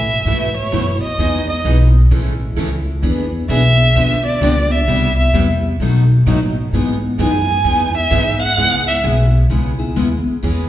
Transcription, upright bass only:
0.00 0.24 A2 medium
0.25 0.71 G#2 medium
0.72 0.99 F#2 medium
1.02 muted upright bass stroke soft
1.18 1.63 E2 medium
1.64 2.09 B1 medium
2.11 2.56 A1 medium
2.56 3.01 C#2 medium
3.03 3.48 E2 medium
3.49 3.94 B1 medium
3.95 4.40 D2 medium
4.41 4.86 C#2 medium
4.88 5.32 C2 medium
5.33 5.78 E2 medium
5.80 6.25 B2 medium
6.27 6.71 A2 medium
6.73 7.17 G#2 medium
7.19 7.63 F#2 medium
7.65 8.10 E2 medium
8.11 8.56 G#2 medium
8.57 9.02 C#2 medium
9.04 9.49 B1 medium
9.50 9.94 C#2 medium
9.96 10.23 D#2 medium
10.26 muted upright bass stroke soft
10.43 10.69 E2 medium

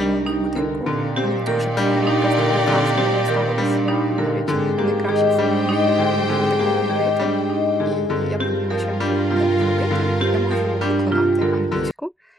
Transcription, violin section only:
0.00 0.67 D#4 medium
0.00 0.67 A#4 medium
0.86 4.29 D#4 loud
0.86 4.29 D5 loud
4.48 7.91 C5 medium
4.48 7.91 G5 loud
8.10 11.53 F4 medium
8.10 11.53 A#4 medium
11.72 11.91 D#4 medium
11.72 11.91 A#4 medium

